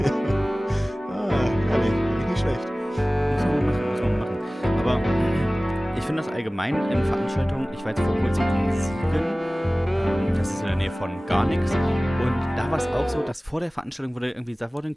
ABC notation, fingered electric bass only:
X:1
M:4/4
L:1/16
Q:1/4=72
K:G
V:1 name="Fingered electric bass" clef=bass
z G,,, z G,,, z2 G,,, G,,,4 G,,, z2 G,,,2- | G,,, G,,, z G,,, z2 G,,, G,,, G,,,4- G,,, z3 | z =F,,, z F,,, z2 F,,, F,,,4 F,,, z2 F,,,2- | =F,,, F,,, z F,,, z2 F,,, F,,, F,,,6 C,, z |]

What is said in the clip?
ah, herrlich, war ich nicht schlecht. Muss man mal machen, muss man mal machen. Aber ich finde das allgemein in Veranstaltungen, ich war jetzt vor kurzem in Siegen, ähm, das ist in der Nähe von gar nichts. Und da war es auch so, dass vor der Veranstaltung wurde irgendwie gesagt, wurde ein